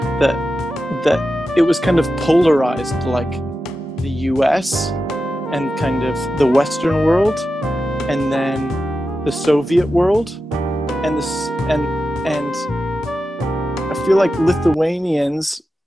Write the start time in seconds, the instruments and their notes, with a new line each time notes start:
Already playing: flugelhorn A#4
0.02 fingered electric bass C2, tine electric piano D3 G3 A#3 C4 F4, cajon bass
0.40 cajon slap
0.59 cajon bass
0.71 flugelhorn D5
0.76 flugelhorn C5, cajon slap
0.99 cajon slap
1.12 fingered electric bass A#1, flugelhorn D#5, cajon slap
1.47 flugelhorn D5, cajon bass
1.83 fingered electric bass C2, tine electric piano D3 G3 A#3 C4 D4, flugelhorn C5, cajon bass
2.21 cajon slap
2.41 cajon bass
2.56 flugelhorn G4, cajon slap
2.77 cajon bass
2.90 fingered electric bass F1, tine electric piano D#3 G3 G#3 C4 F4, cajon bass
3.29 cajon slap
3.52 cajon slap
3.66 cajon slap
3.88 cajon slap
3.98 fingered electric bass F1, cajon bass
4.36 cajon bass
4.72 fingered electric bass G1, tine electric piano D#3 G3 G#3 C4 F4, cajon bass
5.10 flugelhorn C5, cajon slap
5.41 flugelhorn C5, cajon slap
5.46 flugelhorn A#4
5.80 fingered electric bass A#1, tine electric piano D#3 G#3 A#3 C4 F4, cajon bass
6.18 cajon slap
6.38 cajon bass
6.53 flugelhorn C5, cajon slap
6.78 cajon slap
6.89 fingered electric bass G#1, flugelhorn D#5, cajon slap
7.25 flugelhorn D5, cajon bass
7.61 fingered electric bass C2, tine electric piano D#3 G#3 A#3 C4 F4, flugelhorn C5, cajon bass
8.00 cajon slap
8.20 cajon bass
8.34 flugelhorn G4, cajon slap
8.56 cajon bass
8.70 fingered electric bass D#2, tine electric piano D#3 G3 A#3 D4 F4, cajon bass
9.07 flugelhorn G#4, cajon slap
9.18 flugelhorn G4
9.30 flugelhorn F4
9.37 flugelhorn G4
9.44 cajon slap
9.67 cajon slap
9.77 fingered electric bass D2, cajon bass
10.14 cajon bass
10.51 fingered electric bass D#2, tine electric piano D#3 G3 A#3 D4 G4, cajon bass
10.87 fingered electric bass C#2, tine electric piano D#3 G#3 B3 C#4 F4, flugelhorn B4, cajon slap
11.23 flugelhorn A#4, cajon slap
11.59 fingered electric bass C2, tine electric piano F3 A#3 C4 D4 G4, cajon bass
11.97 cajon slap
12.16 cajon bass
12.27 flugelhorn D5
12.32 flugelhorn C5, cajon slap
12.56 cajon slap
12.69 fingered electric bass A#1, flugelhorn A#4, cajon slap
13.03 flugelhorn D5, cajon bass
13.39 fingered electric bass C2, tine electric piano F3 A#3 C4 D4 G4, cajon bass
13.43 flugelhorn A#4
13.77 flugelhorn C5, cajon slap
13.98 cajon bass
14.14 flugelhorn A#4
14.33 cajon bass
14.37 flugelhorn G#4
14.47 fingered electric bass F1, tine electric piano F3 G#3 C4 D#4 G5, cajon bass